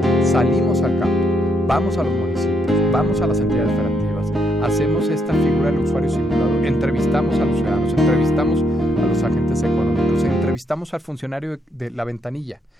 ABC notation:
X:1
M:4/4
L:1/16
Q:1/4=91
K:Eb
V:1 name="Steel-string acoustic guitar"
[F,,C,A,CFG]4- [F,,C,A,CFG] [A,CFG] [A,CFG]4 [A,CFG]2 [A,CFG]2 [A,CFG]2 | [A,,E,A,CEA]4- [A,,E,A,CEA] [A,CEA] [A,CEA]4 [A,CEA]2 [A,CEA]2 [A,CEA]2 | [E,G,B,EF]4- [E,G,B,EF] [B,EF] [G,B,EF]4 [G,B,EF]2 [G,B,EF]2 [G,B,EF]2 | [E,G,B,EF]4- [E,G,B,EF] [B,EF] [G,B,EF]4 [G,B,EF]2 [G,B,EF]2 [A,CFG]2 |]
V:2 name="Fingered electric bass" clef=bass
F,,3 F,,3 F,,8- F,,2 | A,,,3 A,,,3 E,,2 A,,,6 z2 | E,,3 E,,3 D,,8- D,,2 | E,,3 E,,3 B,,,2 E,,6 F,,2 |]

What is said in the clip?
salimos al campo, vamos a los municipios, vamos a las entidades federativas, hacemos esta figura del usuario simulado, entrevistamos a los ciudadanos, entrevistamos a los agentes económicos, entrevistamos al funcionario de, la ventanilla,